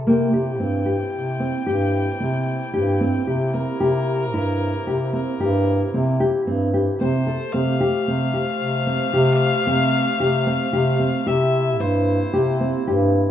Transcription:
0.07 C3 A#3 E4 G5
0.33 G4
0.60 G2 C4
0.86 G4
1.13 C3
1.40 C4
1.66 G2 G4
2.20 C3 C4
2.73 G2 G4
3.01 C4
3.27 C3 G4
3.54 C4 A#4
3.80 C3 G4
4.33 G2 E4
4.87 C3 G4
5.13 C4 A#4
5.40 G2 G4
5.94 C3 C4
6.20 G4
6.47 G2 C4
6.74 G4
7.00 C3 C4 C5
7.27 A4
7.52 C3 F3 A3 C4 G4 F5
7.80 G4
8.06 C3 C4
8.34 G4
8.60 C3
8.87 C4
9.13 C3 G4
9.66 C3 C4
10.19 C3 G4
10.47 C4
10.73 C3 G4
10.99 C4
11.26 C3 A#3 E4 G4 E5
11.80 G2 E4 C5
12.33 C3 G4
12.60 C4
12.87 G2 G4

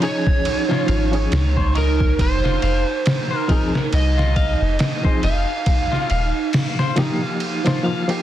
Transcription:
Already playing: D#4
0.00 F3 C#4 D#4 G#4, ride
0.05 C#5
0.27 kick
0.45 ride
0.69 F3 C#4 D#4 F4 C#5, snare
0.87 G#1 F3 C#4 D#4 F4 F5, ride
1.12 F3 C#4 D#4 G#4, ride
1.32 C#2, snare, ride
1.57 C5, kick
1.75 D#4 A#4, ride
2.00 kick
2.19 F1 C5, kick, ride
2.44 F4, snare
2.62 F1 F5, ride
3.06 snare, ride
3.31 C5
3.38 A#4
3.48 F3 C4 D#4 G#4, kick, ride
3.75 snare
3.93 C2 D#5, ride
4.17 F4, snare
4.36 F5, kick, ride
4.62 F1
4.79 snare, ride
5.03 F3 C4 D#4 G#4 C5, kick
5.23 F1 D#4 F5, ride
5.66 kick, ride
5.92 F4, snare
6.10 D#1 F5, ride
6.53 snare, open hi-hat
6.79 C5, snare
6.96 F3 A#3 D#4 G4, snare, ride
7.40 ride
7.64 F3 A#3 D#4 F4 C5, snare, ride
7.83 F3 A#3 D#4 F4 F5
8.08 F3 A#3 D#4 G4, ride

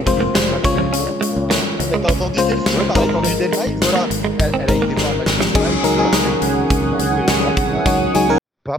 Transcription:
Already playing: G#3 C4 F4 A#4
0.06 F1 G#3 C4 F4 C5, muted clean electric guitar stroke, kick, closed hi-hat
0.20 A#3
0.35 F1 G#3, snare, closed hi-hat
0.49 muted clean electric guitar stroke
0.63 C#2 G#3 C#4 F4 C#5, kick, closed hi-hat
0.78 F3
0.93 C#4, closed hi-hat
1.07 muted clean electric guitar stroke
1.21 G#3, closed hi-hat
1.36 C#2
1.50 A#3, snare, closed hi-hat
1.80 C#2, muted clean electric guitar stroke, closed hi-hat
1.94 G#3
2.08 C#2 C#4, kick, closed hi-hat
2.37 C#2 G#3 C#4 F4 C5, muted clean electric guitar stroke, closed hi-hat
2.52 A#3
2.66 C#2, snare, closed hi-hat
2.81 G#3
2.95 G#1 G#3 C4 D#4 A#4, muted clean electric guitar stroke, kick, closed hi-hat
3.09 G#3
3.23 F3, closed hi-hat
3.53 G#3, closed hi-hat
3.67 G#1, muted clean electric guitar stroke
3.82 snare, closed hi-hat
3.96 A#3
4.10 G#1, muted clean electric guitar stroke, closed hi-hat
4.25 G#3
4.40 G#1, kick, closed hi-hat
4.54 C4
4.68 G#1 G#3 C4 D#4 A#4, muted clean electric guitar stroke, kick, closed hi-hat
4.82 A#3
4.97 G#1 G#3, snare
5.11 muted clean electric guitar stroke
5.26 G#1, snare
5.40 F3, snare
5.54 C#2 D#3 F#3 C#4 D#4 G#4 C#5 F#5 G#5 D#6, kick, crash
5.83 C#2 F#3 C#4 D#4 A#4, closed hi-hat
5.98 F#3 C4 D#4 G#4
6.05 C#4
6.13 C#2, snare, closed hi-hat
6.42 C#2, closed hi-hat
6.70 C#2, kick, closed hi-hat
6.99 C#2, closed hi-hat
7.28 C#2, snare, closed hi-hat
7.57 C2, kick, closed hi-hat
7.85 C#2 F#3 C#4 D#4 F#4, kick, closed hi-hat
8.14 C#2 F#3 C#4 D#4 G#4, closed hi-hat
8.29 F#3 C#4 D#4 A#4

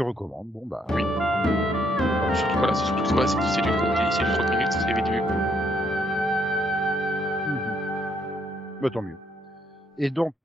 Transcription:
0.89 G2 D3 D4 D5, frame drum
1.16 F4 F5
1.44 E4 E5, frame drum
1.73 D5
1.99 C4 C5, frame drum
2.20 C5
2.28 A#3 A#4
2.54 D4 D5, frame drum
2.96 E4
3.10 D4 D5, frame drum
3.36 F4 F5
3.64 E4 E5, frame drum
3.77 F4 F5
3.91 F4 F5
4.19 G4 G5, frame drum
4.74 frame drum
5.28 G2 D3 G4 G5, frame drum

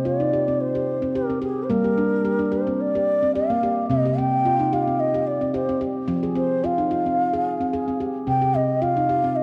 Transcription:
Already playing: C3
0.05 F4 D5
0.20 D#4
0.34 G4
0.48 C4
0.61 C5
0.75 G4
1.02 C4
1.16 G4 A#4
1.30 C4
1.42 G4 G#4
1.64 C5
1.70 G3 A#3 A#4
1.84 G4
1.97 D4
2.25 G4
2.39 D4
2.52 G4 C5
2.67 C4
2.81 D5
2.95 G4
3.23 C4
3.35 G4 F5
3.50 A#3
3.63 G4
3.90 C3 C4 D#5
4.05 G4
4.18 C4 G5
4.45 F4
4.60 D#4
4.73 G4 F5
4.88 C4
5.00 D#5
5.14 G4
5.27 D5
5.41 C4
5.54 G4 C5
5.69 C4
5.81 G4
6.08 F3 C4
6.23 G#4
6.36 C4 C5
6.64 F4 F5
6.78 D#4
6.91 F4
7.06 C4
7.33 G#4
7.61 C4
7.73 G#4
7.88 C4
8.00 G4
8.27 C3 C4 G5
8.42 G4
8.55 C4 D#5
8.82 F4 F5
8.97 D#4
9.09 G4
9.24 C4
9.36 D#5

